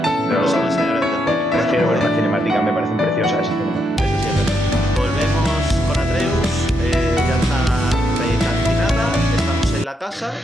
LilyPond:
<<
  \new Staff \with { instrumentName = "Grand piano" } { \time 4/4 \key a \mixolydian \tempo 4 = 122 <a' a''>4 <e' e''>8 <e' e''>8 <cis' cis''>8 <d' d''>8 <e' e''>4 | <d' d''>4 <fis' fis''>4 d''8 <fis' fis''>4 r8 | <g' g''>4 <d' d''>8 <d' d''>8 <cis' cis''>8 <d' d''>8 <e' e''>4 | <e' e''>4 <d' d''>4 <e' e''>8 <fis' fis''>4 r8 |
<a' a''>4 <e' e''>8 <e' e''>8 <cis' cis''>8 <d' d''>8 <e' e''>4 | }
  \new Staff \with { instrumentName = "Grand piano" } { \clef bass \time 4/4 \key a \mixolydian r8 <cis a b>8 r2 r8 <e fis d'>8~ | <e fis d'>4 r4 <e fis d'>8 r4. | r4. <e a b>8 r2 | r8 <e g b>2 <e g b>8 r4 |
<cis a b>8 r2. r8 | }
  \new Staff \with { instrumentName = "Steel-string acoustic guitar" } { \time 4/4 \key a \mixolydian <a, e b cis' e'>8. <b cis' e'>4.~ <b cis' e'>16 <e b cis' e'>8 <e b cis' e'>8 <fis a d' e'>8 | <a, fis a d' e'>8. <a d' e'>4.~ <a d' e'>16 <fis a d' e'>8 <fis a d' e'>8 <fis a d' e'>8 | <g, d e g e'>8. <e g b e'>4.~ <e g b e'>16 <e g b e'>8 <e g b e'>8 <e g b e'>8 | <e, b, e g b e'>8. <e g b e'>4.~ <e g b e'>16 <e g b e'>8 <e g b e'>8 <e g b e'>8 |
<a, e b cis' e'>8. <b cis' e'>4.~ <b cis' e'>16 <e b cis' e'>8 <e b cis' e'>8 <fis a d' e'>8 | }
  \new Staff \with { instrumentName = "Fingered electric bass" } { \clef bass \time 4/4 \key a \mixolydian r1 | r1 | g,,8 r16 g,,16 r8 g,,8 g,,8 g,,8 d,8 fis,,8 | e,,8 r16 e,,16 e,,8 e,,8 e,,8 e,,8 b,,8 g,,8 |
a,,8 r16 a,,16 a,,8 a,,8 a,,8 a,,8 e,8 a,,8 | }
  \new DrumStaff \with { instrumentName = "Drums" } \drummode { \time 4/4 r4 r4 r4 r4 | r4 r4 r4 r4 | <bd cymr>8 cymr16 sn16 <cymr sn>8 cymr8 <bd cymr>8 cymr8 <cymr sn>8 <hho bd cymr>8 | <hhp bd cymr>8 cymr8 <cymr sn>8 <bd cymr>8 <bd cymr>8 cymr8 <cymr sn>8 <hho bd cymr>8 |
<bd cymr>8 cymr8 <cymr sn>8 cymr8 <bd cymr>8 cymr8 <cymr sn>8 <hho bd cymr>8 | }
>>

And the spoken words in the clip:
Yo no somos señores de juego. prefiero Bueno, ver una pues, cinemática, me parecen preciosas esas cinemáticas. Eso sí es verdad. Volvemos con Atreus. eh, ya está eh, calcinada. Estamos en la casa.